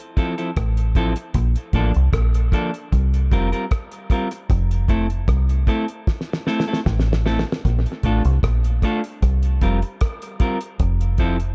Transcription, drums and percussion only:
0.17 kick medium
0.17 closed hi-hat medium
0.38 closed hi-hat soft
0.57 kick loud
0.57 cross-stick loud
0.57 closed hi-hat medium
0.77 closed hi-hat medium
0.95 kick medium
0.95 closed hi-hat medium
1.16 closed hi-hat medium
1.34 kick loud
1.34 closed hi-hat loud
1.56 closed hi-hat medium
1.73 kick medium
1.73 closed hi-hat medium
1.94 closed hi-hat soft
2.13 kick medium
2.13 cross-stick loud
2.13 closed hi-hat medium
2.34 closed hi-hat medium
2.52 kick medium
2.52 closed hi-hat medium
2.74 closed hi-hat soft
2.93 kick loud
2.93 closed hi-hat medium
3.14 closed hi-hat soft
3.32 kick medium
3.32 closed hi-hat medium
3.53 closed hi-hat soft
3.71 kick loud
3.71 cross-stick loud
3.71 closed hi-hat medium
3.92 closed hi-hat medium
4.10 kick medium
4.10 closed hi-hat medium
4.31 closed hi-hat medium
4.50 kick loud
4.50 closed hi-hat loud
4.71 closed hi-hat medium
4.88 kick medium
4.88 closed hi-hat medium
5.10 closed hi-hat soft
5.28 kick loud
5.28 cross-stick loud
5.28 closed hi-hat medium
5.49 closed hi-hat soft
5.67 kick medium
5.67 closed hi-hat medium
5.88 closed hi-hat soft
6.07 kick loud
6.07 snare medium
6.21 snare soft
6.33 snare medium
6.47 snare medium
6.60 snare medium
6.73 snare medium
6.86 kick loud
6.86 snare medium
7.00 snare medium
7.13 snare medium
7.26 snare medium
7.39 snare loud
7.52 snare loud
7.65 kick loud
7.65 closed hi-hat medium
7.86 closed hi-hat soft
8.03 kick medium
8.03 closed hi-hat medium
8.25 closed hi-hat soft
8.43 kick loud
8.43 cross-stick loud
8.43 closed hi-hat medium
8.64 closed hi-hat soft
8.82 kick medium
8.82 closed hi-hat medium
9.04 closed hi-hat soft
9.22 kick loud
9.22 cross-stick medium
9.22 closed hi-hat medium
9.43 closed hi-hat medium
9.61 kick medium
9.61 closed hi-hat medium
9.82 closed hi-hat soft
10.01 kick loud
10.01 cross-stick medium
10.01 closed hi-hat medium
10.22 closed hi-hat medium
10.40 kick medium
10.40 closed hi-hat medium
10.61 closed hi-hat medium
10.79 kick loud
10.79 closed hi-hat medium
11.01 closed hi-hat soft
11.18 kick medium
11.18 closed hi-hat medium
11.40 closed hi-hat soft

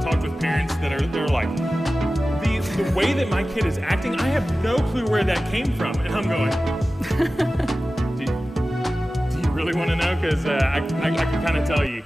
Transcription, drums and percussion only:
0.12 kick loud
0.12 closed hi-hat loud
0.41 closed hi-hat medium
0.56 kick medium
0.70 snare medium
0.70 clap medium
0.70 clap loud
0.70 closed hi-hat medium
0.99 kick loud
0.99 closed hi-hat medium
1.28 kick medium
1.28 closed hi-hat loud
1.57 closed hi-hat medium
1.86 snare loud
1.86 clap loud
1.86 clap medium
1.86 closed hi-hat medium
2.16 closed hi-hat medium
2.45 kick loud
2.45 closed hi-hat loud
2.74 closed hi-hat medium
2.89 kick medium
3.03 snare medium
3.03 clap medium
3.03 clap loud
3.03 closed hi-hat medium
3.32 kick medium
3.32 clap medium
3.32 closed hi-hat medium
3.61 kick medium
3.61 closed hi-hat loud
3.90 kick loud
3.90 closed hi-hat medium
4.19 snare medium
4.19 clap loud
4.19 clap medium
4.19 closed hi-hat medium
4.49 closed hi-hat medium
4.78 kick loud
4.78 closed hi-hat loud
5.07 closed hi-hat medium
5.22 kick medium
5.36 snare medium
5.36 clap medium
5.36 clap loud
5.36 closed hi-hat medium
5.65 kick loud
5.65 closed hi-hat medium
5.94 kick medium
5.94 closed hi-hat loud
6.23 closed hi-hat medium
6.52 snare medium
6.52 clap loud
6.52 clap medium
6.52 closed hi-hat medium
6.81 kick loud
6.81 open hi-hat medium
7.11 kick loud
7.11 closed hi-hat loud
7.39 closed hi-hat medium
7.55 kick medium
7.69 snare medium
7.69 clap medium
7.69 clap loud
7.69 closed hi-hat medium
7.98 kick medium
7.98 clap medium
7.98 closed hi-hat medium
8.27 kick medium
8.27 closed hi-hat loud
8.56 kick loud
8.56 closed hi-hat medium
8.85 snare loud
8.85 clap loud
8.85 clap medium
8.85 closed hi-hat medium
9.15 closed hi-hat medium
9.44 kick loud
9.44 closed hi-hat loud
9.73 closed hi-hat medium
9.88 kick medium
10.02 snare medium
10.02 clap medium
10.02 clap loud
10.02 closed hi-hat medium
10.31 kick medium
10.31 closed hi-hat medium
10.60 kick medium
10.60 closed hi-hat loud
10.89 closed hi-hat medium
11.18 snare medium
11.18 clap loud
11.18 clap medium
11.18 closed hi-hat medium
11.47 closed hi-hat medium
11.77 kick loud
11.77 closed hi-hat loud

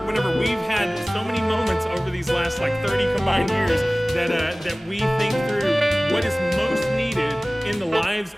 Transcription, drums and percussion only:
0.16 ride medium
0.46 hi-hat pedal medium
0.46 ride medium
0.76 ride medium
0.95 snare soft
1.06 hi-hat pedal medium
1.06 ride medium
1.36 ride medium
1.67 hi-hat pedal soft
1.67 ride medium
1.97 ride medium
2.27 hi-hat pedal medium
2.27 ride medium
2.45 kick soft
2.45 ride soft
2.56 ride medium
2.87 hi-hat pedal medium
2.87 ride medium
3.18 ride medium
3.48 hi-hat pedal medium
3.48 ride medium
3.67 kick medium
3.67 crash medium
4.08 hi-hat pedal medium
4.08 ride medium
4.27 ride soft
4.39 ride medium
4.50 snare soft
4.60 snare soft
4.69 hi-hat pedal medium
4.69 ride medium
4.99 ride medium
5.18 snare soft
5.30 hi-hat pedal medium
5.30 ride medium
5.49 ride medium
5.60 ride medium
5.91 hi-hat pedal medium
5.91 ride medium
6.09 ride soft
6.22 ride medium
6.52 hi-hat pedal medium
6.52 ride medium
6.82 ride medium
7.12 hi-hat pedal medium
7.12 ride medium
7.30 ride soft
7.42 ride medium
7.61 ride soft
7.73 hi-hat pedal medium
7.73 ride medium

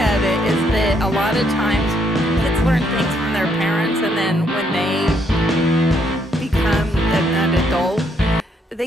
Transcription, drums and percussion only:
0.06 kick loud
0.06 open hi-hat medium
0.49 snare loud
0.49 open hi-hat medium
0.69 kick loud
0.90 kick loud
0.90 open hi-hat medium
1.32 snare loud
1.32 open hi-hat medium
1.74 kick loud
1.74 open hi-hat medium
2.16 snare loud
2.16 open hi-hat medium
2.37 kick loud
2.58 kick loud
2.58 open hi-hat medium
3.00 snare loud
3.00 open hi-hat medium
5.08 kick loud
5.08 snare loud
5.08 crash loud
5.29 kick loud
5.49 snare loud
5.49 open hi-hat medium
5.91 kick loud
5.91 snare loud
5.91 open hi-hat medium
6.33 snare loud
6.33 open hi-hat medium
6.53 kick loud
6.73 kick loud
6.73 snare loud
6.73 open hi-hat medium
6.94 kick loud
7.14 snare loud
7.14 open hi-hat medium
7.57 kick loud
7.57 snare loud
7.57 open hi-hat medium
7.98 snare loud
7.98 open hi-hat medium
8.19 kick loud

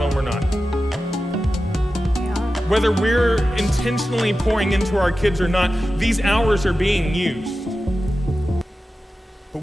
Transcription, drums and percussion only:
0.11 kick loud
0.11 closed hi-hat medium
0.32 closed hi-hat medium
0.42 kick loud
0.52 closed hi-hat medium
0.93 clap loud
0.93 closed hi-hat medium
1.13 closed hi-hat medium
1.44 kick loud
1.54 closed hi-hat medium
1.75 kick loud
1.75 closed hi-hat medium
1.95 closed hi-hat medium
2.05 kick loud
2.15 closed hi-hat medium
2.36 closed hi-hat medium
2.56 clap loud
2.56 closed hi-hat medium
2.76 closed hi-hat medium
2.97 closed hi-hat medium
3.38 kick loud
3.38 closed hi-hat medium
3.58 closed hi-hat medium
3.58 open hi-hat medium
3.68 kick loud
3.68 closed hi-hat medium
3.79 closed hi-hat medium
4.20 clap loud
4.20 closed hi-hat medium
4.40 kick loud
4.40 closed hi-hat medium
4.50 cross-stick loud
4.71 kick loud
4.81 closed hi-hat medium

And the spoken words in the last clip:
them or not. Are. Whether we're intentionally pouring into our kids or not, these hours are being used. But